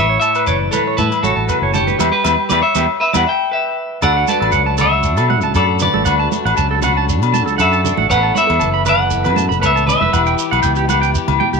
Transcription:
Already playing: fingered electric bass A1, clean electric guitar A2 E4 C#5 E5
0.10 clean electric guitar C#5
0.20 clean electric guitar C#5 E5 A5, muted clean electric guitar stroke, shekere
0.35 clean electric guitar B4, low agogo, shekere
0.46 fingered electric bass F#1, clean electric guitar E3 B4 C#5 D5, shekere
0.71 clean electric guitar E4 A4 B4 C#5, high conga, low conga, low agogo, shekere
0.87 clean electric guitar C#5
0.97 clean electric guitar A2 E4 B4 A5, fingered electric bass A2, high conga, shekere
1.12 low agogo, shekere
1.23 fingered electric bass A1, clean electric guitar E4 F#4 A4 C#5, high conga, shekere
1.36 fingered electric bass A1, clean electric guitar A5
1.49 clean electric guitar C#3 B4, low agogo, shekere
1.62 fingered electric bass F#1, clean electric guitar C#5
1.74 clean electric guitar D3 G4 C#5 A5, high conga, low conga, shekere
1.87 clean electric guitar B4, high conga, shekere
1.98 fingered electric bass E2, clean electric guitar G3 B3 E4 G4 B4 E5, high conga, low agogo, shekere
2.12 clean electric guitar G4 B4
2.24 fingered electric bass E2, clean electric guitar G3 B3 E4 G4 B4 E5, high conga, low agogo, shekere
2.49 fingered electric bass E2, clean electric guitar B3 E4 G4 B4 D5 E5, high conga, low agogo, shekere
2.53 clean electric guitar G3
2.62 clean electric guitar C#5 E5
2.75 fingered electric bass E2, clean electric guitar G3 B3 E4 G4 B4 E5, high conga, low agogo, shekere
3.00 clean electric guitar B4 E5
3.13 fingered electric bass E2, clean electric guitar G3 B3 E4 G4 B4 D5 E5 F#5, high conga, low agogo, shekere
3.27 clean electric guitar E5 G5
3.51 clean electric guitar B4 E5
4.02 fingered electric bass D2, clean electric guitar A3 D4 F#4 A4 D5 F#5, tonewheel organ D4 F#4 A4, low agogo, shekere
4.17 clean electric guitar F#5
4.28 clean electric guitar D4 B4 D5 A5, high conga, shekere
4.40 fingered electric bass A1, clean electric guitar A4, low agogo
4.52 fingered electric bass C#2, clean electric guitar F#3 F#5, shekere
4.66 clean electric guitar A5
4.77 clean electric guitar F#4 A4 C#5 E5, low conga, low agogo, shekere
5.03 clean electric guitar D4, shekere
5.17 fingered electric bass B2, clean electric guitar A4, low agogo, shekere
5.29 clean electric guitar A2 F#5, high conga
5.41 fingered electric bass C#2, clean electric guitar A5, shekere
5.55 fingered electric bass F#2, clean electric guitar F#4 A4 D5, low agogo, shekere
5.79 clean electric guitar B4 D5, muted clean electric guitar stroke, low conga, shekere
5.94 fingered electric bass A1, clean electric guitar A4, high conga
6.05 fingered electric bass D2, clean electric guitar A3 D4 F#4 F#5, low agogo, shekere
6.19 clean electric guitar A5
6.32 clean electric guitar D4, high conga, shekere
6.45 fingered electric bass A1, clean electric guitar F#5, low agogo
6.57 fingered electric bass C#2, clean electric guitar F#3 A5, shekere
6.71 clean electric guitar A4
6.82 clean electric guitar F#4 F#5, low conga, low agogo, shekere
6.97 clean electric guitar A5
7.09 clean electric guitar D4, shekere
7.22 fingered electric bass B2, low agogo, shekere
7.34 clean electric guitar A5, muted clean electric guitar stroke, high conga, shekere
7.46 fingered electric bass C#2, clean electric guitar A4, shekere
7.58 fingered electric bass F#2, clean electric guitar F#4 A4 E5 F#5, low agogo, shekere
7.72 clean electric guitar A5, shekere
7.84 clean electric guitar D4 A4, low conga, shekere
7.97 fingered electric bass A1, clean electric guitar F#5, high conga
8.10 fingered electric bass A1, tonewheel organ B3 B4, clean electric guitar E4 B4 C#5 F#5, muted clean electric guitar stroke, low agogo, shekere
8.14 clean electric guitar A4
8.23 clean electric guitar A5
8.35 clean electric guitar E4 C#5 E5 B5, high conga, shekere
8.47 fingered electric bass E2, clean electric guitar A4, low agogo
8.60 fingered electric bass F#1, clean electric guitar E3 A5, shekere
8.74 clean electric guitar B5
8.86 clean electric guitar A4 B4 D5 F#5, low conga, low agogo, shekere
9.11 clean electric guitar E4, shekere
9.24 fingered electric bass F#2, clean electric guitar B4, low agogo, shekere
9.36 clean electric guitar A2 A5, high conga, shekere
9.49 fingered electric bass F#1, clean electric guitar B5, shekere
9.62 fingered electric bass C#2, clean electric guitar A4 B4 C#5, low agogo, shekere
9.66 clean electric guitar E5
9.76 clean electric guitar A5, shekere
9.87 clean electric guitar C#4 B4 E5, low conga, shekere
10.01 fingered electric bass F1, clean electric guitar E4 B4, high conga
10.13 fingered electric bass E1, clean electric guitar E3 E4 G4 F#5, tonewheel organ E4 G4, low agogo, shekere
10.26 clean electric guitar G5, shekere
10.38 clean electric guitar G4, shekere
10.51 fingered electric bass B1, clean electric guitar F#5, low agogo
10.63 fingered electric bass C#2, clean electric guitar B3 G5, shekere
10.76 clean electric guitar G4, shekere
10.88 clean electric guitar G4 D5 F#5, high conga, low agogo, shekere
11.02 clean electric guitar G5, shekere
11.15 clean electric guitar G4, shekere
11.28 fingered electric bass C#2, low conga, low agogo
11.40 clean electric guitar B2 G5, high conga
11.53 fingered electric bass C#2, clean electric guitar G4, shekere

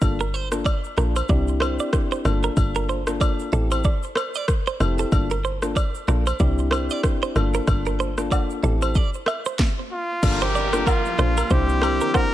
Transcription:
0.01 log drum bass G1, synth keys A#3 D4 F4 A4, kick, high agogo, shaker
0.20 clean electric guitar A#4, shaker
0.34 clean electric guitar C5, shaker
0.52 synth keys A#3 D4 F4 A4, cross-stick, shaker
0.65 clean electric guitar D5, kick, high agogo, shaker
0.84 shaker
0.97 log drum bass A#1, synth keys A#3 D4 F4 A4, clean electric guitar A#4, cross-stick, shaker
1.16 clean electric guitar C5, high agogo, shaker
1.29 log drum bass C2, synth keys C4 D4 E4 G4, clean electric guitar D5, kick, shaker
1.48 shaker
1.60 clean electric guitar C5, cross-stick, high agogo, shaker
1.79 clean electric guitar D5, shaker
1.93 kick, cross-stick, shaker
2.12 clean electric guitar C5, shaker
2.25 log drum bass G1, synth keys A#3 D4 F4 A4, cross-stick, high agogo, shaker
2.43 clean electric guitar A#4, shaker
2.57 log drum bass G1, kick, high agogo, shaker
2.75 clean electric guitar A#4, shaker
2.89 clean electric guitar C5, shaker
3.07 synth keys A#3 D4 F4 A4, cross-stick, shaker
3.21 clean electric guitar D5, kick, high agogo, shaker
3.39 shaker
3.52 log drum bass A1, synth keys C4 E4 G4 A4, clean electric guitar A4, shaker
3.71 clean electric guitar C5, high agogo, shaker
3.84 clean electric guitar D5, kick, shaker
4.03 shaker
4.15 clean electric guitar C5, cross-stick, high agogo, shaker
4.35 clean electric guitar D5, shaker
4.48 kick, cross-stick, shaker
4.67 clean electric guitar C5, shaker
4.80 log drum bass F1, synth keys C4 E4 G4 A4, cross-stick, high agogo, shaker
4.98 clean electric guitar A4, shaker
5.12 log drum bass G1, synth keys A#3 D4 F4 A4, kick, high agogo, shaker
5.30 clean electric guitar A#4, shaker
5.45 clean electric guitar C5, shaker
5.62 synth keys A#3 D4 F4 A4, cross-stick, shaker
5.76 clean electric guitar D5, kick, high agogo, shaker
5.95 shaker
6.08 log drum bass A#1, synth keys A#3 D4 F4 A4, clean electric guitar A#4, cross-stick, shaker
6.27 clean electric guitar C5, high agogo, shaker
6.39 log drum bass C2, synth keys C4 D4 E4 G4, clean electric guitar D5, kick, shaker
6.58 shaker
6.71 clean electric guitar C5, cross-stick, high agogo, shaker
6.90 clean electric guitar D5, shaker
7.03 kick, cross-stick, shaker
7.22 clean electric guitar C5, shaker
7.35 log drum bass G1, synth keys A#3 D4 F4 A4, cross-stick, high agogo, shaker
7.54 clean electric guitar A#4, shaker
7.67 log drum bass G1, kick, cross-stick, high agogo, shaker
7.86 clean electric guitar A#4, shaker
8.00 clean electric guitar C5, shaker
8.18 synth keys A#3 D4 F4 A4, cross-stick, shaker
8.31 clean electric guitar D5, kick, high agogo, low woodblock, shaker
8.50 shaker
8.63 log drum bass A1, synth keys C4 E4 G4 A4, clean electric guitar A4, shaker
8.82 clean electric guitar C5, high agogo, shaker
8.95 clean electric guitar D5, kick, shaker
9.14 shaker
9.26 clean electric guitar E5, cross-stick, high agogo, shaker
9.45 clean electric guitar C5, shaker
9.59 kick, snare
9.91 trumpet F4
10.23 log drum bass G1, ambient pad F3 A#3 G4, synth keys A#3 D4 F4 A4, horn section F4 G4 A#4, kick, crash, downlifter, high agogo, shaker
10.41 trumpet G4, clean electric guitar C5, shaker
10.55 clean electric guitar D5, shaker
10.73 synth keys A#3 D4 F4 A4, cross-stick, shaker
10.87 trumpet F4, clean electric guitar A#4, kick, high agogo, low woodblock, shaker
11.05 shaker
11.18 log drum bass A#1, synth keys A#3 D4 F4 A4, clean electric guitar C5, cross-stick, shaker
11.37 clean electric guitar A#4, high agogo, shaker
11.50 log drum bass C2, ambient pad D3 C4 E4, synth keys C4 D4 E4 G4, horn section E4 G4 C5, trumpet G4, clean electric guitar C5, kick, shaker
11.69 shaker
11.82 clean electric guitar A#4, cross-stick, high agogo, shaker
12.01 clean electric guitar A#4, shaker
12.14 trumpet A#4, clean electric guitar C5, kick, cross-stick, low woodblock, shaker

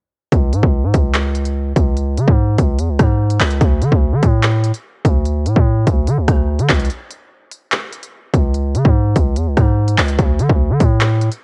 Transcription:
0.32 808-style bass C#2, kick, closed hi-hat
0.53 808-style bass G#2, closed hi-hat
0.63 808-style bass C#2, kick
0.84 808-style bass G#2
0.94 808-style bass C#2, kick, closed hi-hat
1.14 clap, closed hi-hat
1.35 closed hi-hat
1.45 closed hi-hat
1.76 808-style bass C#2, kick, closed hi-hat
1.97 closed hi-hat
2.17 808-style bass C#3, closed hi-hat
2.27 808-style bass G#2, kick
2.58 808-style bass C#2, kick, closed hi-hat
2.79 808-style bass E2, closed hi-hat
2.89 808-style bass C#2
2.99 808-style bass G#2, kick, cross-stick, closed hi-hat
3.30 closed hi-hat
3.40 808-style bass C#2, clap, closed hi-hat, open hi-hat
3.51 closed hi-hat
3.61 808-style bass D2, kick, closed hi-hat
3.82 808-style bass D3, closed hi-hat
3.92 808-style bass D2, kick
4.12 808-style bass D3
4.23 808-style bass A2, kick, closed hi-hat
4.43 clap, closed hi-hat
4.64 closed hi-hat
4.74 closed hi-hat
5.05 808-style bass D2, kick, closed hi-hat
5.25 closed hi-hat
5.46 808-style bass A2, closed hi-hat
5.56 808-style bass A2, kick
5.87 808-style bass D2, kick, closed hi-hat
6.07 808-style bass D3, closed hi-hat
6.18 808-style bass D2
6.28 808-style bass D2, kick, cross-stick, closed hi-hat
6.59 808-style bass D3, closed hi-hat
6.69 808-style bass C#2, kick, clap, closed hi-hat
6.74 closed hi-hat
6.79 closed hi-hat
6.85 closed hi-hat
6.90 closed hi-hat
7.11 closed hi-hat
7.51 closed hi-hat
7.72 clap, closed hi-hat
7.93 closed hi-hat
8.03 closed hi-hat
8.34 808-style bass C#2, kick, closed hi-hat
8.54 closed hi-hat
8.75 808-style bass C#3, closed hi-hat
8.85 808-style bass G#2, kick
9.16 808-style bass C#2, kick, closed hi-hat
9.36 808-style bass E2, closed hi-hat
9.47 808-style bass C#2
9.57 808-style bass G#2, kick, cross-stick, closed hi-hat
9.88 closed hi-hat
9.98 808-style bass C#2, clap, closed hi-hat, open hi-hat
10.08 closed hi-hat
10.19 808-style bass D2, kick, closed hi-hat
10.39 808-style bass D3, closed hi-hat
10.49 808-style bass D2, kick
10.70 808-style bass D3
10.80 808-style bass A2, kick, closed hi-hat
11.01 clap, closed hi-hat
11.21 closed hi-hat
11.32 closed hi-hat

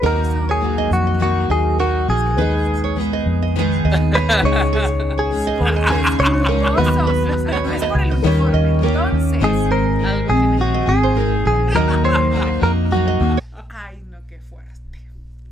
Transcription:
0.01 fingered electric bass D#2, steel-string acoustic guitar D#3 F#3 A#3 D#4 F#4, upright piano A#3 D#4 F#4 D#5, nylon-string guitar A#4
0.06 clean electric guitar A#4
0.49 clean electric guitar G#4, nylon-string guitar C#5
0.61 steel-string acoustic guitar F#3 A#3 D#4 F#4
0.78 nylon-string guitar D#5
0.91 fingered electric bass F2, clean electric guitar F#4
1.07 nylon-string guitar D#5
1.19 steel-string acoustic guitar D#3 F#3 A#3 D#4 F#4, clean electric guitar F#4
1.50 fingered electric bass D#2, upright piano A#3 D#4 F#4 D#5, clean electric guitar G#4, nylon-string guitar D#5
1.79 steel-string acoustic guitar F#3 A#3 D#4 F#4, clean electric guitar F#4, nylon-string guitar A#4
2.08 fingered electric bass A#1, steel-string acoustic guitar A#3 D#4 F#4, clean electric guitar G#4
2.37 fingered electric bass D#2, steel-string acoustic guitar D#3 G#3 B3 D#4 G#4, upright piano B3 D#4 G#4, nylon-string guitar B4
2.41 upright piano D#5
2.84 nylon-string guitar C#5
2.96 steel-string acoustic guitar G#3 B3 D#4 G#4
3.13 nylon-string guitar D#5
3.26 fingered electric bass F2
3.42 nylon-string guitar D#5
3.56 steel-string acoustic guitar D#3 G#3 B3 D#4 G#4
3.85 fingered electric bass D#2, nylon-string guitar D#5
4.13 steel-string acoustic guitar G#3 B3 D#4 G#4, clean electric guitar B4, nylon-string guitar C#5
4.41 fingered electric bass C#2, steel-string acoustic guitar C#3 G#3 C#4 D#4 G#4, upright piano C#4 D#4 G#4, clean electric guitar C#5
4.45 upright piano D#5
4.73 nylon-string guitar G#4
5.18 clean electric guitar G#4, nylon-string guitar C#5
5.31 steel-string acoustic guitar G#3 C#4 D#4 G#4
5.47 nylon-string guitar D#5
5.61 fingered electric bass D#2
5.76 nylon-string guitar D#5
5.89 steel-string acoustic guitar C#3 G#3 C#4 D#4 G#4, clean electric guitar G#4
6.19 fingered electric bass C#2, clean electric guitar C#5, nylon-string guitar D#5
6.48 steel-string acoustic guitar G#3 C#4 D#4 G#4, nylon-string guitar A#4
6.76 fingered electric bass D#2, steel-string acoustic guitar D#3 F#3 B3 D#4 F#4, upright piano B3 D#4 F#4 D#5, clean electric guitar B4
7.07 nylon-string guitar B4
7.53 nylon-string guitar C#5
7.64 steel-string acoustic guitar F#3 B3 D#4 F#4
7.82 nylon-string guitar D#5
7.95 fingered electric bass C#2
8.11 nylon-string guitar D#5
8.22 fingered electric bass D#2, steel-string acoustic guitar D#3 G3 A#3 C#4 G4, upright piano A#3 D#4 G4 C#5
8.54 fingered electric bass D#2, nylon-string guitar D#5
8.81 steel-string acoustic guitar G3 A#3 C#4 G4, nylon-string guitar A#4
9.12 fingered electric bass D#2
9.40 fingered electric bass G#1, steel-string acoustic guitar G#2 D#3 G#3 C4 D#4 G#4, upright piano C4 D#4 G#4 D#5
9.44 clean electric guitar G#4
9.71 clean electric guitar A#4, nylon-string guitar C5
9.99 steel-string acoustic guitar G#3 C4 D#4 G#4
10.28 fingered electric bass A#1, steel-string acoustic guitar G#3 C4 D#4 G#4, clean electric guitar G#4
10.57 steel-string acoustic guitar G#3 C4 D#4 G#4
10.61 clean electric guitar F#4
10.74 nylon-string guitar D#5
10.86 fingered electric bass G#1, steel-string acoustic guitar G#3 C4 D#4 G#4, clean electric guitar G#4
11.03 nylon-string guitar C5
11.15 steel-string acoustic guitar G#3 C4 D#4 G#4, nylon-string guitar A#4
11.45 fingered electric bass A#1, nylon-string guitar G#4, clean electric guitar G#4
11.73 fingered electric bass D#2, steel-string acoustic guitar D#3 F#3 A#3 D#4 F#4, upright piano A#3 D#4 F#4 D#5, clean electric guitar A#4
12.04 clean electric guitar C5, nylon-string guitar C#5
12.31 steel-string acoustic guitar F#3 A#3 D#4 F#4
12.61 fingered electric bass F2, steel-string acoustic guitar A#3 D#4 F#4, clean electric guitar A#4
12.91 steel-string acoustic guitar F#3 A#3 D#4 F#4, clean electric guitar F#4
13.08 nylon-string guitar D#5
13.20 fingered electric bass D#2, steel-string acoustic guitar A#3 D#4 F#4

